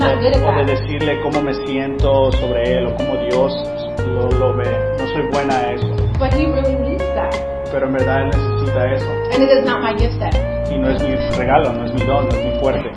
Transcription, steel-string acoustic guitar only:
0.00 0.34 C#3 medium
0.00 0.41 G#3 soft
0.00 0.41 C#4 soft
0.00 0.40 F4 medium
0.33 2.32 G#2 medium
0.68 1.32 G#3 medium
1.00 2.39 D#4 medium
1.33 1.98 G#3 medium
1.66 2.39 C4 medium
1.99 2.39 G#3 medium
2.32 4.30 A#2 medium
2.65 3.31 F3 medium
2.99 4.38 D4 medium
3.32 3.97 F3 medium
3.65 4.38 A#3 medium
3.98 4.38 F3 medium
4.31 6.32 G#2 medium
4.65 5.31 G#3 medium
4.98 6.39 D#4 medium
5.31 5.98 G#3 medium
5.65 6.39 C4 medium
5.98 6.65 G#3 soft
6.33 8.33 C#3 medium
6.65 7.33 G#3 medium
6.99 8.39 F4 medium
7.34 7.99 G#3 medium
7.66 8.39 C#4 medium
7.99 8.39 G#3 medium
8.32 10.31 G#2 medium
8.65 9.31 G#3 medium
9.00 10.39 D#4 medium
9.32 9.97 G#3 medium
9.66 10.39 C4 medium
9.98 10.38 G#3 medium
10.31 12.29 A#2 medium
10.64 11.29 F3 medium
10.97 12.81 D4 medium
11.30 11.95 F3 medium
11.63 12.81 A#3 medium
11.97 12.61 F3 medium
12.30 12.81 A#2 medium
12.62 12.81 F3 medium

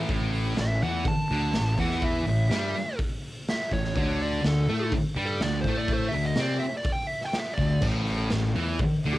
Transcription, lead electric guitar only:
0.61 0.83 E5 loud
0.83 1.06 F#5 medium
1.08 1.77 A5 medium
1.80 2.02 F#5 medium
2.05 2.98 E5 loud
3.50 3.72 E5 loud
3.73 4.19 C#5 medium
4.22 4.44 D5 medium
4.45 4.92 A4 medium
5.26 5.41 A4 loud
5.43 5.58 D5 loud
5.61 5.75 C5 medium
5.78 5.92 D5 medium
5.94 6.07 C5 loud
6.08 6.23 E5 medium
6.26 6.41 D#5 medium
6.41 6.55 D5 medium
6.60 6.73 E5 medium
6.77 6.89 D5 medium
6.92 7.07 G5 medium
7.07 7.20 E5 medium
7.25 7.38 G5 medium
7.40 7.53 E5 loud
7.53 7.84 D5 loud
9.13 9.18 A4 loud

